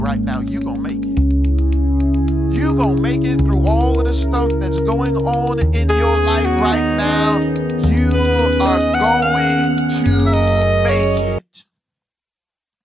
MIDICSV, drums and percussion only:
0, 0, Header, 1, 2, 480
1, 0, Start_track
1, 0, Tempo, 555556
1, 1010, Time_signature, 4, 2, 24, 8
1, 9837, End_track
2, 0, Start_track
2, 0, Title_t, "Drums"
2, 51, Note_on_c, 9, 42, 77
2, 138, Note_off_c, 9, 42, 0
2, 291, Note_on_c, 9, 42, 79
2, 377, Note_off_c, 9, 42, 0
2, 411, Note_on_c, 9, 42, 53
2, 497, Note_off_c, 9, 42, 0
2, 530, Note_on_c, 9, 42, 77
2, 617, Note_off_c, 9, 42, 0
2, 650, Note_on_c, 9, 42, 37
2, 737, Note_off_c, 9, 42, 0
2, 769, Note_on_c, 9, 42, 78
2, 856, Note_off_c, 9, 42, 0
2, 890, Note_on_c, 9, 42, 51
2, 976, Note_off_c, 9, 42, 0
2, 1009, Note_on_c, 9, 42, 76
2, 1095, Note_off_c, 9, 42, 0
2, 1129, Note_on_c, 9, 42, 35
2, 1215, Note_off_c, 9, 42, 0
2, 1249, Note_on_c, 9, 42, 72
2, 1335, Note_off_c, 9, 42, 0
2, 1370, Note_on_c, 9, 42, 51
2, 1456, Note_off_c, 9, 42, 0
2, 1490, Note_on_c, 9, 42, 74
2, 1577, Note_off_c, 9, 42, 0
2, 1730, Note_on_c, 9, 42, 74
2, 1816, Note_off_c, 9, 42, 0
2, 1852, Note_on_c, 9, 42, 52
2, 1938, Note_off_c, 9, 42, 0
2, 1971, Note_on_c, 9, 42, 77
2, 2057, Note_off_c, 9, 42, 0
2, 2210, Note_on_c, 9, 42, 77
2, 2296, Note_off_c, 9, 42, 0
2, 2330, Note_on_c, 9, 42, 51
2, 2416, Note_off_c, 9, 42, 0
2, 2449, Note_on_c, 9, 42, 76
2, 2535, Note_off_c, 9, 42, 0
2, 2570, Note_on_c, 9, 42, 35
2, 2656, Note_off_c, 9, 42, 0
2, 2689, Note_on_c, 9, 42, 77
2, 2775, Note_off_c, 9, 42, 0
2, 2810, Note_on_c, 9, 42, 48
2, 2896, Note_off_c, 9, 42, 0
2, 2930, Note_on_c, 9, 42, 75
2, 3016, Note_off_c, 9, 42, 0
2, 3049, Note_on_c, 9, 42, 34
2, 3135, Note_off_c, 9, 42, 0
2, 3170, Note_on_c, 9, 42, 70
2, 3257, Note_off_c, 9, 42, 0
2, 3290, Note_on_c, 9, 42, 49
2, 3376, Note_off_c, 9, 42, 0
2, 3410, Note_on_c, 9, 42, 73
2, 3496, Note_off_c, 9, 42, 0
2, 3529, Note_on_c, 9, 42, 35
2, 3616, Note_off_c, 9, 42, 0
2, 3649, Note_on_c, 9, 42, 73
2, 3735, Note_off_c, 9, 42, 0
2, 3769, Note_on_c, 9, 42, 50
2, 3855, Note_off_c, 9, 42, 0
2, 3889, Note_on_c, 9, 42, 76
2, 3975, Note_off_c, 9, 42, 0
2, 4129, Note_on_c, 9, 42, 74
2, 4216, Note_off_c, 9, 42, 0
2, 4250, Note_on_c, 9, 42, 50
2, 4336, Note_off_c, 9, 42, 0
2, 4369, Note_on_c, 9, 42, 74
2, 4456, Note_off_c, 9, 42, 0
2, 4490, Note_on_c, 9, 42, 34
2, 4576, Note_off_c, 9, 42, 0
2, 4609, Note_on_c, 9, 42, 71
2, 4695, Note_off_c, 9, 42, 0
2, 4728, Note_on_c, 9, 42, 47
2, 4815, Note_off_c, 9, 42, 0
2, 4848, Note_on_c, 9, 42, 73
2, 4935, Note_off_c, 9, 42, 0
2, 4969, Note_on_c, 9, 42, 32
2, 5056, Note_off_c, 9, 42, 0
2, 5089, Note_on_c, 9, 42, 71
2, 5176, Note_off_c, 9, 42, 0
2, 5209, Note_on_c, 9, 42, 47
2, 5295, Note_off_c, 9, 42, 0
2, 5329, Note_on_c, 9, 42, 70
2, 5415, Note_off_c, 9, 42, 0
2, 5570, Note_on_c, 9, 42, 70
2, 5656, Note_off_c, 9, 42, 0
2, 5689, Note_on_c, 9, 42, 50
2, 5775, Note_off_c, 9, 42, 0
2, 5810, Note_on_c, 9, 42, 72
2, 5896, Note_off_c, 9, 42, 0
2, 6051, Note_on_c, 9, 42, 70
2, 6137, Note_off_c, 9, 42, 0
2, 6170, Note_on_c, 9, 42, 48
2, 6257, Note_off_c, 9, 42, 0
2, 6291, Note_on_c, 9, 42, 70
2, 6377, Note_off_c, 9, 42, 0
2, 6410, Note_on_c, 9, 42, 32
2, 6496, Note_off_c, 9, 42, 0
2, 6530, Note_on_c, 9, 42, 73
2, 6616, Note_off_c, 9, 42, 0
2, 6650, Note_on_c, 9, 42, 46
2, 6737, Note_off_c, 9, 42, 0
2, 6770, Note_on_c, 9, 42, 70
2, 6856, Note_off_c, 9, 42, 0
2, 6889, Note_on_c, 9, 42, 33
2, 6975, Note_off_c, 9, 42, 0
2, 7009, Note_on_c, 9, 42, 70
2, 7095, Note_off_c, 9, 42, 0
2, 7129, Note_on_c, 9, 42, 47
2, 7215, Note_off_c, 9, 42, 0
2, 7249, Note_on_c, 9, 42, 71
2, 7336, Note_off_c, 9, 42, 0
2, 7369, Note_on_c, 9, 42, 32
2, 7455, Note_off_c, 9, 42, 0
2, 7488, Note_on_c, 9, 42, 71
2, 7575, Note_off_c, 9, 42, 0
2, 7608, Note_on_c, 9, 42, 47
2, 7695, Note_off_c, 9, 42, 0
2, 7728, Note_on_c, 9, 42, 72
2, 7815, Note_off_c, 9, 42, 0
2, 7969, Note_on_c, 9, 42, 71
2, 8055, Note_off_c, 9, 42, 0
2, 8090, Note_on_c, 9, 42, 48
2, 8177, Note_off_c, 9, 42, 0
2, 8209, Note_on_c, 9, 42, 73
2, 8296, Note_off_c, 9, 42, 0
2, 8330, Note_on_c, 9, 42, 32
2, 8416, Note_off_c, 9, 42, 0
2, 8449, Note_on_c, 9, 42, 74
2, 8536, Note_off_c, 9, 42, 0
2, 8570, Note_on_c, 9, 42, 47
2, 8657, Note_off_c, 9, 42, 0
2, 8689, Note_on_c, 9, 42, 75
2, 8775, Note_off_c, 9, 42, 0
2, 8810, Note_on_c, 9, 42, 34
2, 8896, Note_off_c, 9, 42, 0
2, 8930, Note_on_c, 9, 42, 71
2, 9016, Note_off_c, 9, 42, 0
2, 9050, Note_on_c, 9, 42, 47
2, 9136, Note_off_c, 9, 42, 0
2, 9170, Note_on_c, 9, 42, 73
2, 9257, Note_off_c, 9, 42, 0
2, 9411, Note_on_c, 9, 42, 74
2, 9497, Note_off_c, 9, 42, 0
2, 9531, Note_on_c, 9, 42, 50
2, 9617, Note_off_c, 9, 42, 0
2, 9651, Note_on_c, 9, 42, 72
2, 9737, Note_off_c, 9, 42, 0
2, 9837, End_track
0, 0, End_of_file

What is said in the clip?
right now, you're going to make it. You're going to make it through all of the stuff that's going on in your life right now. You are going to make it.